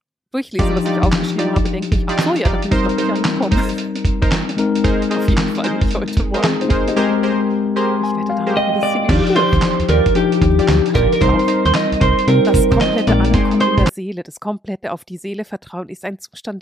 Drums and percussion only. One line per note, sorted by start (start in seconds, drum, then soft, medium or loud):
0.59 kick loud
0.59 closed hi-hat medium
0.77 closed hi-hat soft
0.86 closed hi-hat medium
1.03 kick medium
1.03 closed hi-hat medium
1.12 snare loud
1.12 clap medium
1.12 closed hi-hat medium
1.30 closed hi-hat soft
1.39 closed hi-hat medium
1.56 kick medium
1.56 closed hi-hat soft
1.66 closed hi-hat medium
1.82 closed hi-hat soft
1.92 kick medium
1.92 closed hi-hat medium
2.09 closed hi-hat soft
2.18 snare loud
2.18 clap medium
2.18 closed hi-hat medium
2.36 closed hi-hat soft
2.45 kick medium
2.45 closed hi-hat medium
2.62 closed hi-hat medium
2.72 kick loud
2.72 closed hi-hat medium
2.89 closed hi-hat soft
2.98 closed hi-hat medium
3.16 closed hi-hat soft
3.25 snare loud
3.25 clap medium
3.25 closed hi-hat medium
3.42 closed hi-hat medium
3.52 kick medium
3.52 closed hi-hat medium
3.69 closed hi-hat soft
3.78 closed hi-hat medium
3.96 closed hi-hat medium
4.05 kick medium
4.05 closed hi-hat medium
4.22 kick medium
4.22 closed hi-hat soft
4.32 snare loud
4.32 clap medium
4.32 closed hi-hat medium
4.49 closed hi-hat soft
4.58 closed hi-hat medium
4.75 closed hi-hat medium
4.85 kick loud
4.85 closed hi-hat medium
5.02 closed hi-hat soft
5.11 closed hi-hat medium
5.28 kick medium
5.28 closed hi-hat medium
5.37 snare loud
5.37 clap medium
5.37 closed hi-hat medium
5.55 closed hi-hat soft
5.64 closed hi-hat medium
5.81 kick medium
5.81 closed hi-hat medium
5.91 closed hi-hat medium
6.08 closed hi-hat soft
6.17 kick medium
6.17 closed hi-hat medium
6.34 closed hi-hat soft
6.43 snare loud
6.43 clap medium
6.43 closed hi-hat medium
6.61 closed hi-hat soft
6.70 kick medium
6.70 closed hi-hat medium
6.88 closed hi-hat medium
9.09 kick loud
9.09 closed hi-hat medium
9.09 crash medium
9.27 closed hi-hat soft
9.36 closed hi-hat medium
9.53 kick medium
9.53 closed hi-hat medium
9.62 snare loud
9.62 clap medium
9.62 closed hi-hat medium
9.80 closed hi-hat soft
9.89 closed hi-hat medium
10.06 kick medium
10.06 closed hi-hat medium
10.15 closed hi-hat medium
10.32 closed hi-hat soft
10.42 kick medium
10.42 closed hi-hat medium
10.59 closed hi-hat medium
10.68 snare loud
10.68 clap medium
10.68 closed hi-hat medium
10.86 closed hi-hat soft
10.95 kick medium
10.95 closed hi-hat medium
11.13 closed hi-hat medium
11.22 kick loud
11.22 closed hi-hat medium
11.39 closed hi-hat soft
11.48 closed hi-hat medium
11.66 closed hi-hat medium
11.74 snare loud
11.74 clap medium
11.74 closed hi-hat medium
11.92 closed hi-hat soft
12.01 kick loud
12.01 closed hi-hat medium
12.19 closed hi-hat soft
12.28 closed hi-hat medium
12.45 closed hi-hat soft
12.54 kick medium
12.54 closed hi-hat medium
12.72 kick medium
12.72 closed hi-hat medium
12.81 snare loud
12.81 clap medium
12.81 closed hi-hat medium
12.98 closed hi-hat medium
13.07 closed hi-hat medium
13.25 closed hi-hat medium
13.34 kick loud
13.34 closed hi-hat medium
13.51 closed hi-hat soft
13.60 closed hi-hat medium
13.78 kick medium
13.78 closed hi-hat medium